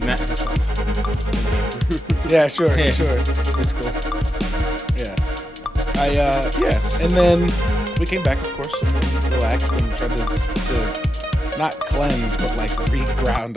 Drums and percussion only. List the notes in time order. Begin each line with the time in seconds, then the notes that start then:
0.08 snare
0.17 closed hi-hat
0.27 closed hi-hat
0.37 closed hi-hat, open hi-hat
0.43 closed hi-hat, high woodblock
0.56 kick, closed hi-hat
0.75 closed hi-hat
0.95 closed hi-hat
1.04 closed hi-hat, high woodblock
1.14 kick, closed hi-hat
1.17 closed hi-hat
1.20 closed hi-hat
1.33 snare, closed hi-hat
1.52 closed hi-hat
1.72 closed hi-hat
1.81 kick, closed hi-hat
1.91 closed hi-hat, open hi-hat
1.97 closed hi-hat
2.10 kick, closed hi-hat
2.29 closed hi-hat
2.48 closed hi-hat
2.58 closed hi-hat, high woodblock
2.68 closed hi-hat
2.71 closed hi-hat
2.74 closed hi-hat
2.87 snare, closed hi-hat
3.06 closed hi-hat
3.25 closed hi-hat
3.35 closed hi-hat
3.45 closed hi-hat, open hi-hat
3.51 closed hi-hat, high woodblock
3.64 kick, closed hi-hat
3.83 closed hi-hat
4.02 closed hi-hat
4.12 closed hi-hat, high woodblock
4.21 kick, closed hi-hat
4.25 closed hi-hat
4.28 closed hi-hat
4.41 snare, closed hi-hat
4.60 closed hi-hat
4.79 closed hi-hat
4.89 kick, closed hi-hat
4.98 closed hi-hat, open hi-hat
5.05 closed hi-hat
5.17 kick, closed hi-hat
5.37 closed hi-hat
5.56 closed hi-hat
5.66 closed hi-hat, high woodblock
5.75 closed hi-hat
5.79 closed hi-hat
5.82 closed hi-hat
5.95 snare, closed hi-hat
6.14 kick, closed hi-hat
6.33 closed hi-hat
6.43 closed hi-hat
6.52 closed hi-hat, open hi-hat
6.58 closed hi-hat, high woodblock
6.71 kick, closed hi-hat, crash
6.91 closed hi-hat
7.10 closed hi-hat
7.20 closed hi-hat, high woodblock
7.29 kick, closed hi-hat
7.32 closed hi-hat
7.35 closed hi-hat
7.48 snare, closed hi-hat
7.68 closed hi-hat
7.87 closed hi-hat
7.96 kick, closed hi-hat
8.06 closed hi-hat, open hi-hat
8.13 closed hi-hat
8.25 kick, closed hi-hat
8.44 closed hi-hat
8.64 closed hi-hat
8.73 closed hi-hat, high woodblock
8.83 closed hi-hat
8.86 closed hi-hat
8.89 closed hi-hat
9.02 snare, closed hi-hat
9.21 closed hi-hat
9.41 closed hi-hat
9.50 closed hi-hat
9.60 closed hi-hat, open hi-hat
9.66 closed hi-hat, high woodblock
9.79 kick, closed hi-hat
9.98 closed hi-hat
10.17 closed hi-hat
10.27 closed hi-hat, high woodblock
10.37 kick, closed hi-hat
10.40 closed hi-hat
10.43 closed hi-hat
10.56 snare, closed hi-hat
10.75 closed hi-hat
10.94 closed hi-hat
11.04 kick, closed hi-hat
11.14 closed hi-hat, open hi-hat
11.20 closed hi-hat
11.33 kick, closed hi-hat
11.52 closed hi-hat
11.71 closed hi-hat
11.81 closed hi-hat, high woodblock
11.91 closed hi-hat
11.94 closed hi-hat
11.97 closed hi-hat
12.10 snare, closed hi-hat
12.29 closed hi-hat
12.39 snare
12.49 closed hi-hat
12.58 closed hi-hat
12.68 closed hi-hat, open hi-hat
12.74 closed hi-hat, high woodblock
12.87 kick, closed hi-hat
13.06 closed hi-hat
13.26 closed hi-hat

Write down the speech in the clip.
met herself in the game. yeah, sure, sure, It was cool. yeah. I uh, yeah, and then we came back, of course, and, and relaxed and tried to to not cleanse, but like reground